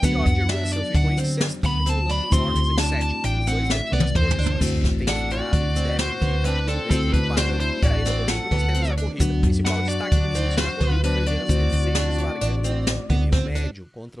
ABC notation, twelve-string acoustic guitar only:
X:1
M:5/4
L:1/8
Q:1/4=131
K:Dmix
V:1 name="Twelve-string acoustic guitar"
B,2 D2 D C2 B, C D | C2 D2 D C2 B, C D | C2 D2 D C2 B, C D | C2 D2 D C2 B, C D |
B,2 D2 D C2 B, C D | C2 D2 D C2 B, C D |]